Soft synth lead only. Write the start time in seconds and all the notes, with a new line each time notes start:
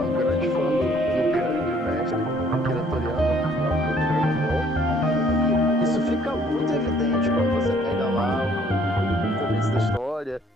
0.02 C5
0.81 D#5
1.34 F5
3.18 D#5
3.71 G5
3.97 A5
4.23 G5
4.76 F5
5.02 D#5
7.13 D5
7.39 C5
7.65 A#4
8.18 G5
8.71 F5
9.23 E5
9.76 F5